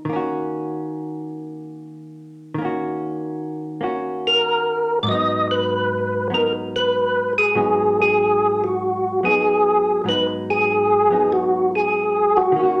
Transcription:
0.05 D#3
0.09 A#3 C#4
0.16 F#4
2.54 D#3 A#3
2.62 C#4 F#4
3.81 A#3 C#4 F#4
4.27 A#4
5.03 G#2 D5
5.08 F#3 B3 D#5
5.15 D#4
5.51 B4
6.30 F#3 B3 D#4
6.34 A#4
6.76 B4
7.38 G#4
7.55 G#2 F#3 B3 D#4
8.02 G#4
8.64 F#4
9.23 F#3 B3 D#4 G#4
10.04 G#2 F#3 B3
10.09 D#4 B4
10.50 G#4
11.10 F#3 B3 D#4
11.32 F#4
11.75 G#4
12.37 F#4
12.52 D#3
12.56 A#3 C#4
12.63 F#4

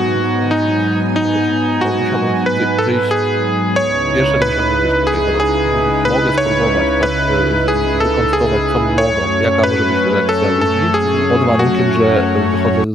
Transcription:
Already playing: G#2 F#3 B3 D#4 F#4 G#5
0.51 D#4
1.16 D#4
1.81 F#4
2.46 B4
2.78 A4
3.11 G#4
3.76 C#2 C#3 D#4 E4 B4 C#5
4.42 B4
5.07 G#4
5.40 G#4
6.05 B4
6.38 C#5
7.03 B4
7.68 G#4
8.00 A4
8.33 G#4
8.98 F#2 F#3 A3 C#4 C#5
9.63 B4
10.29 A4
10.61 A4
10.94 G#4
11.59 F#4

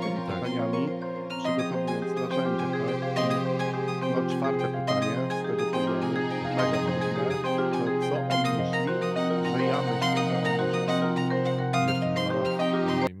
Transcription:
Already playing: A#2 C#3 F3 A#3 C4 F4 A#4
0.02 C5 C#5 C#6
0.16 C4 A#4
0.30 C5 F5
0.45 F3 C4 C6
0.59 F4 C#5
0.73 C4 A#4 C#6
0.88 C5
1.02 C5 C#5
1.16 C#4 C5
1.30 C4 A#5 F6
1.44 F3 C4 G4 C5 D#5 C6
1.59 C4 G#4 D#6
1.73 C5
1.87 G#3 G#4 G#5
2.02 G4 G#4
2.16 F3 G#4 D#6
2.30 C4 C5 G5
2.45 F4 G4
2.59 C3 C4 G#5
2.73 G#4
2.88 C4 C5 G5
3.02 G#4 F5
3.16 F3 C4 D#5 C6
3.30 C4 G#4 D#6
3.45 C5
3.59 G#3 G#4 G#5
3.73 G4 G#4
3.88 F3 G#4 D#6
4.02 C4 C5 G5
4.16 F4 G4
4.30 C3 C4 G#5
4.44 G#4
4.59 C4 C5 G5
4.73 G#4 F5
4.87 F3 C4 D#4 G#4 D#5 C6
5.01 C4 G#4 D#6
5.16 C5
5.30 G#3 G#4 G#5
5.44 G4 G#4
5.59 F3 G#4 D#6
5.73 C4 C5 G5
5.87 F4 G4
6.01 C3 C4 G#5
6.16 G#4
6.30 C4 C5 G5
6.44 G#4 F5
6.58 F3 C4 D#5 C6
6.73 C4 G#4 D#6
6.87 C5
7.01 G#3 G#4 G#5
7.16 G4 G#4
7.30 F3 G#4 D#6
7.44 C4 C5 G5
7.58 F4 G4
7.72 C3 C4 G#5
7.87 G#4
8.01 C4 C5 G5
8.15 G#4 F5
8.29 F3 C4 D#4 F5 F#5 C6
8.44 C4 A#4 D#6
8.59 C5 D#5
8.73 A#3 A#4 A#5
8.87 F#4 C5
9.02 F3 A#4 D#6
9.16 C4 D#5 F#5
9.30 F4 A#4
9.45 C3 C4 A#5
9.59 A#4 C5
9.73 C4 C5 F#5
9.87 A#4 F#5
10.01 F3 C4 F5 C6
10.16 C4 A#4 D#6
10.30 C5 D#5
10.44 A#3 A#4 A#5
10.59 F#4 C5
10.73 F3 A#4 D#6
10.87 C4 D#5 F#5
11.02 F4 A#4
11.16 C3 C4 A#5
11.30 A#4 C5
11.45 C4 C5 F#5
11.59 A#4 F#5
11.73 F3 C4 D#4 G4 F5 D#6
11.88 D#4 C5 F6
12.02 D#5
12.16 C4 C5 C6
12.30 G4 C5
12.45 F3 C5 F6
12.59 C4 D#4 D#5 G5
12.73 F4 G4
12.88 C3 C4 C6
13.02 C5

